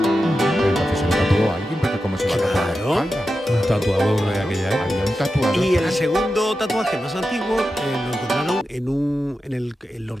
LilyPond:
<<
  \new Staff \with { instrumentName = "Steel-string acoustic guitar" } { \time 4/4 \key g \major \tempo 4 = 167 << { r4 <d g b g'>4 r4 <d g b g'>4 | r2 b'8 c''8 d''8 ees''8 | e''8 d''8 c''8 b'8 c''8 b'8 a'8 aes'8 | g'8 aes'8 a'8 b'8 c''8 d''8 c''4 |
b'4. r4 fis''8 e''4 | d''4. fis''8 g''8 fis''8 g''8 a''8 | } \\ { g,2 d2 | r1 | r1 | r1 |
r1 | r1 | } >> }
  \new Staff \with { instrumentName = "Mandolin" } { \time 4/4 \key g \major r4 <b g' d'' g''>16 r4. r16 <b g' d'' g''>16 r8. | r4 <b g' d'' g''>16 r4. r16 <b g' d'' g''>16 r8. | r4 <c' e' c'' g''>16 r4. r16 <c' e' c'' g''>16 r8. | r4 <c' e' c'' g''>16 r4. r16 <c' e' c'' g''>16 r8. |
r4 <b g' d'' g''>16 r4. r16 <b g' d'' g''>16 r8. | r4 <b g' d'' g''>16 r4. r16 <b g' d'' g''>16 r8. | }
  \new Staff \with { instrumentName = "Five-string banjo" } { \time 4/4 \key g \major <g b'>8 b8 d'8 g'8 b8 d'8 g'8 g8 | r1 | r1 | r1 |
r1 | b8 g8 d'8 g8 b8 d'8 g8 b8 | }
>>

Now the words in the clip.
Pero entonces se lo tatuó a alguien, porque cómo se va a tatuar la Claro. espalda. Un tatuador de aquella época. Había un tatuador. Y el segundo tatuaje más antiguo eh, lo encontraron en, un, en, el- en los